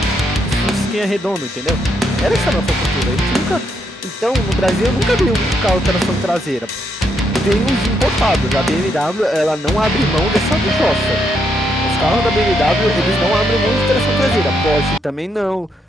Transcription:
0.02 picked electric bass C1, distorted electric guitar C2 G2, kick, crash
0.18 picked electric bass G1, distorted electric guitar G2 D3, kick
0.34 picked electric bass C1, distorted electric guitar C2 G2, kick, crash
0.51 picked electric bass A#1, distorted electric guitar A#2 F3, kick
0.69 picked electric bass C1, distorted electric guitar C2 G2, snare, crash
1.02 crash
1.36 crash
1.68 picked electric bass C1, distorted electric guitar C2 G2, kick, crash
1.85 picked electric bass C1, distorted electric guitar C2 G2, kick
2.01 picked electric bass C1, distorted electric guitar C2 G2, snare, crash
2.19 picked electric bass C1, distorted electric guitar C2 G2, kick
2.35 picked electric bass A#1, distorted electric guitar A#2 F3, kick, crash
2.52 picked electric bass C1, distorted electric guitar C2 G2, kick
2.68 picked electric bass C1, distorted electric guitar C2 G2, kick, crash
2.85 picked electric bass G1, distorted electric guitar G2 D3, kick
3.01 picked electric bass C1, distorted electric guitar C2 G2, kick, crash
3.18 picked electric bass A#1, distorted electric guitar A#2 F3, kick
3.35 picked electric bass C1, distorted electric guitar C2 G2, snare, crash
3.68 crash
4.02 crash
4.35 picked electric bass C1, distorted electric guitar C2 G2, kick, crash
4.52 picked electric bass C1, distorted electric guitar C2 G2, kick
4.68 picked electric bass C1, distorted electric guitar C2 G2, snare, crash
4.85 picked electric bass C1, distorted electric guitar C2 G2, kick
5.02 picked electric bass A#1, distorted electric guitar A#2 F3, kick, crash
5.19 picked electric bass C1, distorted electric guitar C2 G2, kick
5.35 picked electric bass C1, distorted electric guitar C2 G2, kick, crash
5.52 picked electric bass G1, distorted electric guitar G2 D3, kick
5.68 picked electric bass C1, distorted electric guitar C2 G2, kick, crash
5.86 picked electric bass A#1, distorted electric guitar A#2 F3, kick
6.00 picked electric bass C1, distorted electric guitar C2 G2, snare, crash
6.05 distorted electric guitar C2 G2
6.36 crash
6.69 crash
7.02 picked electric bass C1, distorted electric guitar C2 G2, kick, crash
7.19 picked electric bass C1, distorted electric guitar C2 G2, kick
7.35 picked electric bass C1, distorted electric guitar C2 G2, snare, crash
7.52 picked electric bass C1, distorted electric guitar C2 G2, kick
7.68 picked electric bass A#1, distorted electric guitar A#2 F3, kick, crash
7.85 picked electric bass C1, distorted electric guitar C2 G2, kick
8.01 picked electric bass C1, distorted electric guitar C2 G2, kick, crash
8.18 picked electric bass G1, distorted electric guitar G2 D3, kick
8.34 picked electric bass C1, distorted electric guitar C2 G2, kick, crash
8.51 picked electric bass A#1, distorted electric guitar A#2 F3, kick
8.68 picked electric bass C1, distorted electric guitar C2 G2, snare, crash
9.01 crash
9.35 crash
9.68 picked electric bass C1, distorted electric guitar C2 G2, kick, crash
9.83 picked electric bass D1, distorted electric guitar D2 A2 D3
10.02 high tom
10.18 kick
10.34 picked electric bass D#1, distorted electric guitar D#2 A#2, snare
10.51 picked electric bass G#1, distorted electric guitar G#2 D#3, floor tom
10.66 picked electric bass C1, distorted electric guitar C2 G2 C3, lead electric guitar D#5
11.35 picked electric bass C1, lead electric guitar G5
11.67 picked electric bass C1
12.01 picked electric bass C1, lead electric guitar F5
12.33 picked electric bass C1, distorted electric guitar C2 G2 C3
12.66 picked electric bass B1, distorted electric guitar C2 G2 C3, lead electric guitar D#5
12.99 distorted electric guitar C2 G2 C3, lead electric guitar D5
13.32 picked electric bass G1, distorted electric guitar G2 D3 G3
13.66 picked electric bass G1, lead electric guitar C5
13.99 picked electric bass G1, lead electric guitar D5
14.31 picked electric bass F2, lead electric guitar G5
14.65 picked electric bass G1

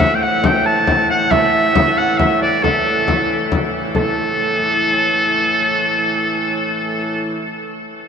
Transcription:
Already playing: hurdy-gurdy A2 E3, harp C5 F#5
0.00 harp E5, shawm E5, frame drum
0.15 shawm G5
0.22 shawm F#5, harp F#5, frame drum
0.44 harp G5, shawm G5, frame drum
0.65 harp A5, shawm A5, frame drum
0.87 harp G5, frame drum
1.10 shawm F#5, harp F#5, frame drum
1.31 harp E5, shawm E5, frame drum
1.54 frame drum
1.75 frame drum
1.98 harp F#5, shawm F#5, frame drum
2.18 shawm E5, harp E5, frame drum
2.42 shawm D5, harp D5, frame drum
2.63 shawm A4, harp A4, frame drum
3.08 frame drum
3.52 frame drum
3.95 hurdy-gurdy A2 E3, harp A4, shawm A4, frame drum

